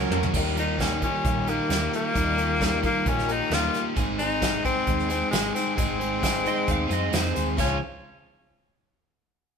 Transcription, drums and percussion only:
0.12 mid tom
0.23 floor tom
0.34 kick, crash
0.57 closed hi-hat
0.79 kick, snare, closed hi-hat
1.02 kick, closed hi-hat
1.25 kick, closed hi-hat
1.48 closed hi-hat
1.70 snare, closed hi-hat
1.93 closed hi-hat
2.15 kick, closed hi-hat
2.38 closed hi-hat
2.61 kick, snare, closed hi-hat
2.83 kick, closed hi-hat
3.06 kick, closed hi-hat
3.18 snare
3.29 closed hi-hat
3.51 snare, closed hi-hat
3.74 snare, closed hi-hat
3.97 kick, closed hi-hat, tambourine
4.19 closed hi-hat, tambourine
4.42 kick, snare, closed hi-hat, tambourine
4.65 kick, closed hi-hat, tambourine
4.87 kick, closed hi-hat
4.99 snare
5.10 closed hi-hat, tambourine
5.33 snare, closed hi-hat, tambourine
5.56 snare, closed hi-hat, tambourine
5.78 kick, closed hi-hat, tambourine
6.01 closed hi-hat
6.23 kick, snare, closed hi-hat, tambourine
6.46 closed hi-hat, tambourine
6.68 kick, closed hi-hat, tambourine
6.91 closed hi-hat, tambourine
7.13 snare, closed hi-hat, tambourine
7.25 snare
7.36 closed hi-hat, tambourine
7.58 kick, crash, tambourine

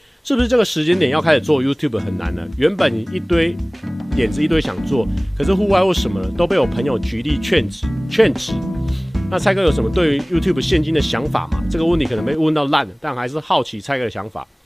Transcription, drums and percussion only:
0.39 kick, closed hi-hat
0.66 closed hi-hat
0.92 snare, closed hi-hat
1.19 closed hi-hat
1.46 closed hi-hat
1.72 closed hi-hat
1.99 closed hi-hat
2.25 kick, closed hi-hat
2.52 kick, closed hi-hat
2.79 snare, closed hi-hat
3.06 closed hi-hat
3.32 kick, closed hi-hat
3.59 kick, closed hi-hat
3.73 snare
3.87 mid tom
4.00 floor tom
4.12 kick, crash, high conga
4.26 low conga
4.39 closed hi-hat
4.65 snare, closed hi-hat
4.78 high conga
4.91 closed hi-hat, low conga
5.17 kick, snare, closed hi-hat
5.43 kick, closed hi-hat, high conga, low conga
5.70 closed hi-hat
5.84 low conga
5.97 kick, closed hi-hat, high conga
6.11 low conga
6.23 kick, closed hi-hat
6.50 snare, closed hi-hat
6.65 high conga
6.77 closed hi-hat, low conga
7.03 kick, closed hi-hat
7.30 kick, closed hi-hat, high conga
7.57 closed hi-hat
7.69 low conga
7.83 kick, closed hi-hat, high conga
7.97 low conga
8.09 snare, closed hi-hat
8.35 snare, closed hi-hat
8.50 high conga
8.62 closed hi-hat, low conga
8.88 kick, closed hi-hat
9.15 kick, snare, closed hi-hat, high conga, low conga
9.41 snare, closed hi-hat
9.55 low conga
9.67 kick, closed hi-hat, high conga
9.82 low conga
9.93 kick, snare, closed hi-hat, low conga
10.19 snare, closed hi-hat
10.34 high conga
10.47 closed hi-hat
10.61 low conga
10.73 kick, closed hi-hat
10.99 kick, closed hi-hat, high conga, low conga
11.25 closed hi-hat
11.52 kick, closed hi-hat, high conga
11.65 low conga
11.79 closed hi-hat
12.05 snare, closed hi-hat
12.18 high conga
12.31 low conga

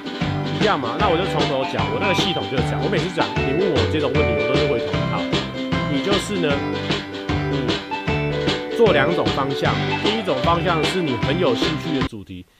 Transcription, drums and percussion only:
0.05 snare
0.13 snare
0.21 kick, snare
0.45 snare
0.53 snare
0.61 kick, snare, hi-hat pedal
0.84 snare
1.00 kick, snare
1.23 snare
1.39 kick, snare, hi-hat pedal
1.63 snare
1.79 kick, snare
2.02 snare
2.18 kick, snare, hi-hat pedal
2.41 snare
2.58 kick, snare
2.81 snare
2.97 kick, snare, hi-hat pedal
3.20 snare
3.36 kick, snare
3.59 snare
3.76 kick, snare, hi-hat pedal
3.98 snare
4.15 kick, snare
4.38 snare
4.54 kick, snare, hi-hat pedal
4.77 snare
4.85 snare
4.93 kick, snare
5.16 snare
5.33 kick, snare, hi-hat pedal
5.56 snare
5.72 kick, snare
5.95 snare
6.03 snare
6.11 kick, snare, hi-hat pedal
6.34 snare
6.50 kick, snare
6.73 snare
6.82 snare
6.90 kick, snare, hi-hat pedal
7.12 snare
7.29 kick, snare
7.52 snare
7.68 kick, snare, hi-hat pedal
7.91 snare
8.08 kick, snare
8.31 snare
8.39 snare
8.47 kick, snare, hi-hat pedal
8.70 snare
8.86 kick, snare
9.09 snare
9.26 kick, snare, hi-hat pedal
9.49 snare
9.65 kick, snare, crash
9.88 snare
9.97 snare
10.04 snare, hi-hat pedal
10.27 snare
10.35 snare
10.44 kick, snare
10.67 snare
10.83 snare, hi-hat pedal
11.06 snare
11.22 kick, snare
11.46 snare
11.54 snare
11.62 snare, hi-hat pedal
11.84 snare
11.93 snare
12.01 kick, snare

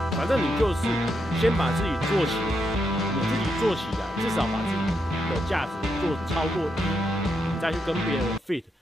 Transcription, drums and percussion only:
0.12 snare, open hi-hat
0.60 kick, open hi-hat
1.07 snare, open hi-hat
1.43 kick
1.55 kick, open hi-hat
1.79 kick
2.03 snare, open hi-hat
2.49 kick, open hi-hat
2.74 kick
2.98 snare
3.22 snare
3.33 snare
3.44 kick, snare, crash
3.92 kick, snare, open hi-hat
4.40 kick, snare, open hi-hat
4.88 kick, snare, open hi-hat
5.35 kick, snare, open hi-hat
5.83 kick, snare, open hi-hat
6.30 kick, snare, open hi-hat
6.77 kick, snare, open hi-hat
7.25 kick, snare, open hi-hat
7.73 kick, snare, open hi-hat
8.20 kick, snare, open hi-hat

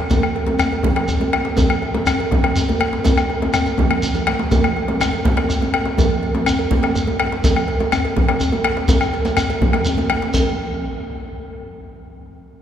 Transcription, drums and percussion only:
0.10 bombo low, cowbell, djembe slap, djembe tone, high conga, djembe bass, low conga, shekere
0.23 bombo rim, djembe slap, high conga
0.35 bombo rim, cowbell, djembe slap
0.46 cowbell, djembe slap, djembe tone, high conga
0.59 bombo rim, djembe bass, shekere
0.72 cowbell
0.83 bombo low, djembe tone, high conga, low conga
0.96 bombo rim, cowbell, djembe slap
1.08 djembe slap, djembe bass, shekere
1.20 cowbell, djembe tone, high conga
1.33 bombo rim, cowbell
1.45 djembe slap
1.57 bombo low, cowbell, djembe slap, djembe tone, high conga, djembe bass, low conga, shekere
1.69 bombo rim, djembe slap, high conga
1.82 bombo rim, cowbell, djembe slap
1.94 cowbell, djembe slap, djembe tone, high conga
2.06 bombo rim, djembe bass, shekere
2.20 cowbell
2.31 bombo low, djembe tone, high conga, low conga
2.44 bombo rim, cowbell, djembe slap
2.56 djembe slap, djembe bass, shekere
2.69 cowbell, djembe tone, high conga
2.80 bombo rim, cowbell
2.93 djembe slap
3.04 bombo rim, bombo low, cowbell, djembe tone, high conga, djembe bass, low conga, shekere
3.18 bombo rim, high conga, shekere
3.30 bombo rim, cowbell, djembe slap, high conga
3.42 cowbell, djembe slap, djembe tone, high conga
3.54 bombo rim, djembe bass, shekere
3.66 cowbell, djembe slap, shekere
3.78 bombo low, djembe slap, djembe tone, high conga, low conga
3.90 bombo rim, cowbell, high conga, djembe bass
4.02 bombo rim, high conga, djembe bass, shekere
4.14 bombo rim, cowbell, djembe bass, low conga, shekere
4.27 bombo rim, cowbell, djembe slap, high conga
4.39 djembe slap, high conga
4.51 bombo low, cowbell, djembe slap, djembe tone, high conga, djembe bass, low conga, shekere
4.64 bombo rim, high conga
4.76 bombo rim, cowbell, djembe slap
4.88 cowbell, djembe slap, djembe tone, high conga
5.00 bombo rim, djembe bass, shekere
5.13 cowbell
5.25 bombo low, djembe tone, high conga, low conga
5.37 bombo rim, cowbell, djembe slap
5.49 djembe slap, djembe bass, shekere
5.61 cowbell, djembe tone, high conga
5.74 bombo rim, cowbell
5.85 djembe slap
5.98 bombo low, cowbell, djembe slap, djembe tone, high conga, djembe bass, low conga, shekere
6.10 djembe slap, high conga
6.22 cowbell, djembe slap
6.35 cowbell, djembe slap, djembe tone, high conga
6.46 bombo rim, djembe bass, shekere
6.59 cowbell
6.71 bombo low, high conga, djembe tone, low conga
6.83 bombo rim, cowbell, djembe slap
6.95 djembe slap, djembe bass, shekere
7.07 cowbell, high conga, djembe tone
7.20 bombo rim, cowbell
7.32 djembe slap
7.44 bombo low, cowbell, djembe slap, high conga, djembe tone, low conga, djembe bass, shekere
7.56 bombo rim, djembe slap, high conga
7.68 bombo rim, cowbell, djembe slap
7.80 cowbell, djembe slap, high conga, djembe tone
7.92 bombo rim, djembe bass, shekere
8.05 cowbell
8.16 bombo low, djembe tone, high conga, low conga
8.28 bombo rim, cowbell, djembe slap
8.40 djembe slap, djembe bass, shekere
8.52 cowbell, djembe tone, high conga
8.64 bombo rim, cowbell
8.77 djembe slap
8.88 bombo low, cowbell, djembe tone, high conga, djembe bass, low conga, shekere
9.01 bombo rim, shekere
9.13 bombo rim, cowbell
9.25 cowbell, djembe slap, high conga, djembe tone, shekere
9.37 bombo rim, djembe slap, high conga, djembe bass, shekere
9.49 bombo rim, cowbell, djembe slap, high conga, shekere
9.61 bombo low, djembe tone, high conga, low conga
9.73 bombo rim, cowbell, djembe slap, high conga
9.85 bombo rim, djembe bass, shekere
9.97 bombo rim, cowbell, djembe slap, high conga, djembe tone
10.10 bombo rim, cowbell
10.22 djembe slap
10.34 bombo low, cowbell, low conga, djembe bass, shekere

